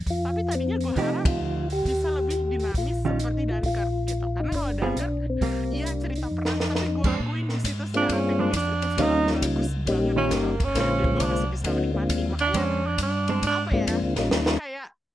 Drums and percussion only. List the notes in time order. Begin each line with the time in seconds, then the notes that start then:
0.07 kick, open hi-hat
0.51 closed hi-hat
0.81 open hi-hat
0.96 kick, open hi-hat
1.25 kick, ride
1.70 open hi-hat
1.85 kick, open hi-hat
2.30 closed hi-hat
2.60 open hi-hat
2.74 kick, open hi-hat
3.19 closed hi-hat
3.63 kick, open hi-hat
4.08 closed hi-hat
4.52 kick, open hi-hat
4.97 closed hi-hat
5.41 kick, open hi-hat
5.86 closed hi-hat
6.16 open hi-hat
6.45 snare
6.60 snare
6.75 snare
7.04 kick, crash
7.20 kick
7.49 snare
7.64 kick, hi-hat pedal, ride
7.94 ride
8.09 kick, ride
8.53 kick, hi-hat pedal, ride
8.82 ride
8.98 kick, ride
9.27 snare
9.42 kick, hi-hat pedal, ride
9.86 kick, ride
10.31 kick, snare, hi-hat pedal, ride
10.60 kick, ride
10.75 kick, snare, ride
11.04 kick
11.20 kick, hi-hat pedal, ride
11.64 kick, ride
12.09 kick, hi-hat pedal, ride
12.39 ride
12.54 kick, ride
12.98 kick, hi-hat pedal, ride
13.28 ride
13.43 kick, ride
13.72 kick
13.87 kick, hi-hat pedal, ride
14.16 snare, ride
14.31 snare
14.46 snare